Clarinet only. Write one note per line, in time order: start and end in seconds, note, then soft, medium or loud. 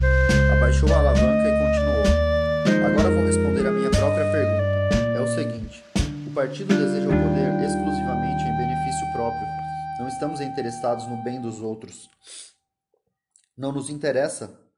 0.03 0.84 C5 medium
0.90 1.20 D5 medium
1.18 1.79 D#5 medium
1.78 2.69 D5 medium
2.67 2.97 C5 medium
2.97 3.61 A#4 medium
3.60 3.95 G#4 medium
3.94 4.61 D#5 medium
4.60 5.62 D5 medium
7.11 11.60 G5 medium